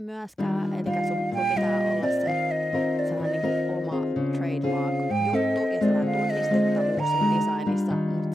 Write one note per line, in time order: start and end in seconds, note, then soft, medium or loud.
0.38 1.30 D#3 medium
0.38 0.82 G3 medium
0.38 0.82 D4 soft
0.38 0.82 F4 medium
0.86 1.52 G3 soft
0.86 1.53 D4 soft
0.86 1.52 F4 medium
0.86 1.30 F5 medium
1.32 2.23 A#2 medium
1.32 1.58 G5 loud
1.56 1.99 G3 medium
1.56 2.00 F4 medium
1.56 2.05 D#5 medium
2.02 2.69 C4 medium
2.02 2.69 F4 medium
2.02 2.70 A#4 medium
2.02 2.29 D5 medium
2.26 3.17 D#3 medium
2.26 2.53 F5 medium
2.51 3.00 D#5 medium
2.73 3.39 C4 medium
2.73 3.40 F4 medium
2.73 3.40 A#4 medium
2.99 3.21 D5 medium
3.20 4.11 D#3 medium
3.20 3.88 D#5 medium
3.43 3.86 C4 medium
3.43 3.86 F4 medium
3.43 3.87 A#4 medium
3.91 4.57 C4 medium
3.91 4.58 F4 medium
3.91 4.58 G#4 medium
4.16 5.06 C#3 medium
4.63 5.09 C4 medium
4.63 5.09 F4 medium
4.63 5.09 G#4 medium
4.63 5.12 F5 medium
5.10 5.53 G#2 medium
5.10 5.36 G5 medium
5.33 5.75 C4 medium
5.33 5.76 D#4 medium
5.33 5.75 A4 medium
5.33 5.84 D#5 medium
5.81 6.46 G#3 medium
5.81 6.46 C4 medium
5.81 6.46 F4 medium
5.81 6.04 D5 medium
6.02 6.94 D3 medium
6.02 6.31 F5 medium
6.30 6.79 D#5 medium
6.51 6.96 G#3 medium
6.51 6.97 C4 medium
6.51 6.97 F4 medium
6.77 7.01 D5 medium
6.97 7.41 D3 medium
6.97 7.68 A#5 loud
7.21 7.63 G#3 medium
7.21 7.63 D#4 medium
7.21 7.63 F#4 medium
7.66 8.33 G3 medium
7.66 8.33 D4 soft
7.66 8.33 F4 medium
7.90 8.34 D#3 medium